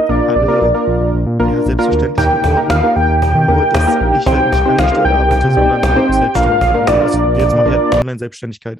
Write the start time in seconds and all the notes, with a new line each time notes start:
Already playing: D#5
0.09 A#1 A#3 D4 F4 A#4 D5
0.35 A#1 D5
0.48 A#3 D4 F4 A#4
0.61 A#1
0.74 A#3 D4 F4 A#4
0.87 A#1
1.00 A#1
1.13 A#1
1.26 A#2
1.39 A#1 A#3 D4 F4 A#4
1.66 A#1
1.79 A#3 D4 F4 A#4
1.92 D2
2.18 D#2 A#3 D#4 G4 A#4 G5, cajon bass
2.31 cajon slap
2.44 D#2, cajon bass
2.57 A#3 D#4 G4 A#4, cajon slap
2.70 D#2 F5, cajon slap
2.83 A#3 D#4 G4 A#4, cajon slap
2.96 D#2 G5, cajon slap
3.09 D#2, cajon slap
3.22 D#2 G5, cajon bass
3.35 D#3, cajon slap
3.48 D#2 A#3 D#4 G4 A#4, cajon slap
3.61 cajon slap
3.74 D#2, cajon slap
3.87 A#3 D#4 G4 A#4, cajon slap
4.00 A#1, cajon slap
4.13 cajon slap
4.26 C2 C4 D#4 G4 C5 G5, cajon bass
4.40 cajon slap
4.52 C2, cajon bass
4.66 C4 D#4 G4 C5, cajon slap
4.79 C2 F5, cajon slap
4.92 C4 D#4 G4 A#4, cajon slap
5.05 C2 G5, cajon slap
5.18 C2, cajon slap
5.31 C2 G5, cajon bass
5.44 C3, cajon slap
5.57 C2 C4 D#4 G4 D5, cajon slap
5.70 cajon slap
5.83 C2, cajon slap
5.96 C4 D#4 G4 C5, cajon slap
6.09 G#1, cajon slap
6.22 cajon slap
6.35 A#1 A#3 D4 F4 A#4 F5, cajon bass
6.48 cajon slap
6.61 A#1, cajon bass
6.74 A#3 D4 F4 A#4, cajon slap
6.87 A#1 D5, cajon slap
7.00 A#3 D4 F4 A#4, cajon slap
7.13 A#1, cajon slap
7.26 A#1, cajon slap
7.39 A#1 D5, cajon bass
7.52 A#2, cajon slap
7.65 A#1 A#3 D4 F4 A#4, cajon slap
7.79 cajon slap
7.92 A#1, cajon slap